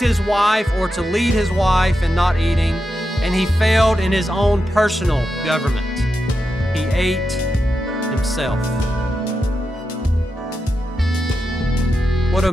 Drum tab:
HH |----------------|----------------|x--xx--xx--xx--x|x--xx--xx--xx--x|
SD |--------o-------|--------o-------|--------o-------|--------o-------|
BD |o---o---o---o---|o---o---o---o---|o---o---o---o---|o---o---o---o---|

HH |x--xx--xx--xx--x|
SD |--------o-------|
BD |o---o---o---o---|